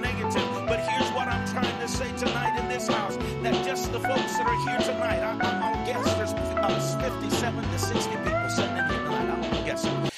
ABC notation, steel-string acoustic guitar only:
X:1
M:4/4
L:1/8
Q:"Swing" 1/4=190
K:Amix
V:1 name="Steel-string acoustic guitar"
[G,,D,E,G,B,G] [E,G,B,G] [G,,D,E,G,B,G] [E,G,B,G] [E,G,B,G] [E,G,B,G] [G,,D,E,G,B,G] [E,G,B,G] | [G,,D,E,G,B,G] [E,G,B,G] [G,,D,E,G,B,G] [E,G,B,G] [E,G,B,G] [E,G,B,G] [G,,D,E,G,B,G] [E,G,B,G] | [D,F,A,B,F] [A,B,F] [D,F,A,B,F] [A,B,F] [F,A,B,F] [A,B,F] [D,F,A,B,F] [A,B,F] | [A,,F,A,CE] [A,CE] [A,,F,A,CE] [A,CE] [F,A,CE] [A,CE] [A,,F,A,CE] [A,CE] |
[A,,F,A,CE] [A,CE] [A,,F,A,CE] [A,CE] [F,A,CE] [A,CE] [A,,F,A,CE] [A,CE] | [A,,F,A,CE] [A,CE] [A,,F,A,CE] [A,CE] [F,A,CE] [A,CE] [A,,F,A,CE] [A,CE] | [G,,D,E,G,B,E] [E,G,B,E] [G,,D,E,G,B,E] [E,G,B,E] [E,G,B,E] [E,G,B,E] [G,,D,E,G,B,E] [E,G,B,E] | [D,F,A,B,F] [A,B,F] [D,F,A,B,F] [A,B,F] [F,A,CE] [A,CE] [A,,F,A,CE] [A,CE] |]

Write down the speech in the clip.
negative, but here's what I'm trying to say tonight in this house, that just the folks that are here tonight, I, am on guess there's uh, 57 to 60 people sitting in here tonight. I'm, I'm guessing.